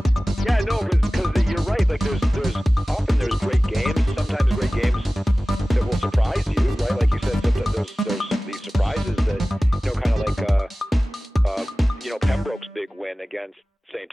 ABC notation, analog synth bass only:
X:1
M:4/4
L:1/16
Q:1/4=138
K:none
V:1 name="Analog synth bass" clef=bass
z G,,, G,,, G,,, z G,,, G,,, G,, z _A,,, F,,, G,,, z G,,, G,,, G,,, | z G,,, G,,, G,,, z G,,, G,,, G,, z G,,, G,,, G,,, z _A,,, G,,, G,, | z G,,, G,,, G,,, z G,,, G,,, G,, z G,,, G,,, G,,, z _A,,, G,,, G,, | z G,,, G,,, G,,, z G,,, G,,, G,, z G,,, G,,, G,,, z _A,,, G,,, G,, |
z G,,, G,,, G,,, z G,,, G,,, G,, z8 | z G,,, G,,, G,,, z G,,, G,,, G,, z G,,, G,,, G,,, z _A,,, G,,, G,, | z16 | G,,,2 z12 z2 |]